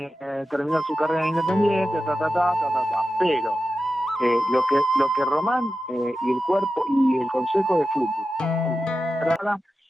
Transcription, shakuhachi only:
0, 0, Header, 1, 2, 480
1, 0, Start_track
1, 0, Tempo, 500000
1, 8983, End_track
2, 0, Start_track
2, 0, Title_t, "Shakuhachi"
2, 0, Program_c, 0, 77
2, 664, Note_on_c, 0, 84, 64
2, 865, Note_on_c, 0, 81, 56
2, 879, Note_off_c, 0, 84, 0
2, 1019, Note_on_c, 0, 83, 62
2, 1033, Note_off_c, 0, 81, 0
2, 1148, Note_off_c, 0, 83, 0
2, 1158, Note_on_c, 0, 84, 63
2, 1269, Note_off_c, 0, 84, 0
2, 1274, Note_on_c, 0, 83, 61
2, 1432, Note_off_c, 0, 83, 0
2, 1432, Note_on_c, 0, 83, 61
2, 1476, Note_on_c, 0, 81, 66
2, 1486, Note_off_c, 0, 83, 0
2, 3627, Note_on_c, 0, 83, 66
2, 3641, Note_off_c, 0, 81, 0
2, 3915, Note_on_c, 0, 88, 53
2, 3929, Note_off_c, 0, 83, 0
2, 3998, Note_on_c, 0, 84, 81
2, 4013, Note_off_c, 0, 88, 0
2, 5587, Note_off_c, 0, 84, 0
2, 5912, Note_on_c, 0, 83, 60
2, 6720, Note_on_c, 0, 82, 66
2, 6735, Note_off_c, 0, 83, 0
2, 6903, Note_off_c, 0, 82, 0
2, 6903, Note_on_c, 0, 81, 66
2, 8082, Note_on_c, 0, 77, 54
2, 8097, Note_off_c, 0, 81, 0
2, 8114, Note_on_c, 0, 76, 59
2, 8124, Note_off_c, 0, 77, 0
2, 8983, Note_off_c, 0, 76, 0
2, 8983, End_track
0, 0, End_of_file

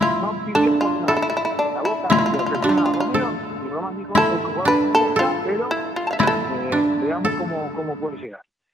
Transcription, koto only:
0, 0, Header, 1, 2, 480
1, 0, Start_track
1, 0, Key_signature, -1, "minor"
1, 0, Tempo, 1071429
1, 7, Time_signature, 2, 2, 24, 8
1, 487, Tempo, 1022147
1, 2887, Tempo, 1047120
1, 3827, End_track
2, 0, Start_track
2, 0, Title_t, "Koto"
2, 0, Program_c, 0, 107
2, 0, Note_on_c, 0, 64, 62
2, 247, Note_on_c, 0, 62, 57
2, 485, Note_on_c, 0, 69, 62
2, 960, Note_off_c, 0, 64, 0
2, 962, Note_on_c, 0, 64, 70
2, 1213, Note_off_c, 0, 62, 0
2, 1215, Note_on_c, 0, 62, 60
2, 1378, Note_off_c, 0, 69, 0
2, 1453, Note_on_c, 0, 69, 60
2, 1924, Note_off_c, 0, 64, 0
2, 1925, Note_on_c, 0, 64, 75
2, 2160, Note_off_c, 0, 62, 0
2, 2161, Note_on_c, 0, 62, 68
2, 2347, Note_off_c, 0, 69, 0
2, 2400, Note_on_c, 0, 69, 66
2, 2885, Note_off_c, 0, 64, 0
2, 2887, Note_on_c, 0, 64, 69
2, 3125, Note_off_c, 0, 62, 0
2, 3127, Note_on_c, 0, 62, 57
2, 3284, Note_off_c, 0, 69, 0
2, 3368, Note_on_c, 0, 69, 59
2, 3827, Note_off_c, 0, 62, 0
2, 3827, Note_off_c, 0, 64, 0
2, 3827, Note_off_c, 0, 69, 0
2, 3827, End_track
0, 0, End_of_file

